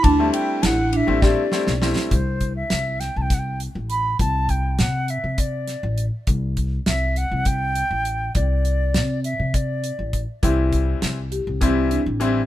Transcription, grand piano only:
X:1
M:7/8
L:1/16
Q:1/4=101
K:Clyd
V:1 name="Grand piano"
z [G,A,CE]4 z2 [G,A,CE] [G,A,CE] z [G,A,CE] z [G,A,CE]2 | z12 z2 | z12 z2 | z12 z2 |
z12 z2 | [E,G,CE]4- [E,G,CE] z3 [E,G,CE]2 z2 [E,G,CE] z |]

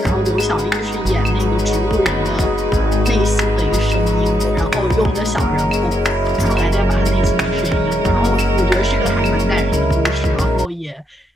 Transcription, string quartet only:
X:1
M:4/4
L:1/8
Q:"Swing 16ths" 1/4=90
K:G#m
V:1 name="String quartet"
[G,DFB]8- | [G,DFB]8 | [F,CEA]8- | [F,CEA]8 |]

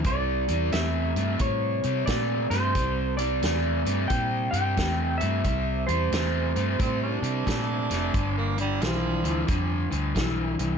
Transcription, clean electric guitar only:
X:1
M:4/4
L:1/8
Q:"Swing" 1/4=89
K:C
V:1 name="Clean electric guitar"
d2 e2 ^c2 d =c- | c d3 g g2 e- | e c4 z3 | z8 |]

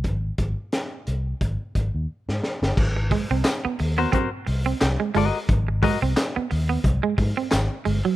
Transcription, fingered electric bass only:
X:1
M:4/4
L:1/16
Q:"Swing 16ths" 1/4=88
K:Abmix
V:1 name="Fingered electric bass" clef=bass
A,,,2 A,,, z3 C,,2 A,,, z A,,, E,, z A,, z =G,,, | A,,,3 C,, z2 E,,2 z2 C,,2 C,, z =G,,, z | A,,,3 C,, z2 E,,2 C,, z A,, z A,,, z =G,,, z |]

